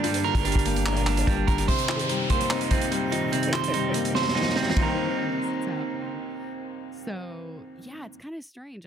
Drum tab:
RD |------------------------------------------------|------------------------------------------------|------------------------------------------x-----|------------------------------------------------|
HH |x--x-----x--x-x-x-x--x--x--x--x--x--x-----x--x--|x--x-----x--x-----x--x--x--x--x--x--x-----x-----|x--x-----x--x-----x--x--------------------------|------------------------------------------------|
CP |------------------------x-----x-----------------|------x-----------------x-----------------------|------x-----------------------------------------|------------------------------------------------|
SD |------------------------------------------------|------------------------------------------------|------------------------o-o-o-o-o-o-o-o-o-------|------------------------------------------------|
BD |---------o-----o--------------------o-----o-----|o-----------------o-----------o-----------------|------------------------------------------o-----|------------------------------------------------|

RD |------------------------------------------------|
HH |------------------------------------------------|
CP |------------------------------------------------|
SD |------------------------------------------------|
BD |------------------------------------------------|